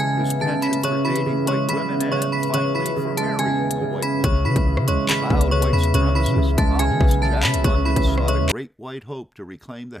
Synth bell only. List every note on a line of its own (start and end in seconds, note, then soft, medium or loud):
0.00 0.38 G#5 medium
0.00 0.39 G#6 medium
0.41 0.58 A5 medium
0.41 0.59 A6 medium
0.62 0.80 B5 medium
0.62 0.80 B6 medium
0.84 1.02 C#5 medium
0.84 1.01 C#6 medium
1.05 1.45 B5 medium
1.05 1.45 B6 medium
1.47 1.65 C#5 medium
1.47 1.65 C#6 medium
1.69 2.09 B5 medium
1.69 2.09 B6 medium
2.12 2.29 C#5 medium
2.12 2.29 C#6 medium
2.32 2.50 B5 medium
2.32 2.50 B6 medium
2.54 2.72 C#5 medium
2.54 2.71 C#6 medium
2.75 3.15 B5 medium
2.75 3.15 B6 medium
3.17 3.35 A5 medium
3.17 3.35 A6 medium
3.39 3.99 G#5 medium
3.39 3.99 G#6 medium
4.02 4.20 B5 medium
4.02 4.20 B6 medium
4.24 4.42 C#5 medium
4.24 4.41 C#6 loud
4.45 4.85 B5 medium
4.45 4.86 B6 medium
4.88 5.05 C#5 medium
4.88 5.05 C#6 medium
5.09 5.49 B5 medium
5.09 5.49 B6 medium
5.51 5.69 C#5 medium
5.51 5.69 C#6 loud
5.73 5.90 B5 medium
5.73 5.91 B6 medium
5.94 6.12 C#5 medium
5.94 6.12 C#6 medium
6.15 6.55 B5 medium
6.15 6.56 B6 medium
6.58 6.75 A5 medium
6.58 6.76 A6 medium
6.79 7.19 G#5 medium
6.79 7.20 G#6 medium
7.22 7.39 A5 medium
7.22 7.40 A6 medium
7.43 7.60 B5 medium
7.43 7.61 B6 medium
7.64 7.82 C#5 medium
7.64 7.82 C#6 medium
7.85 8.26 B5 medium
7.85 8.26 B6 medium
8.28 8.46 C#5 medium
8.28 8.46 C#6 medium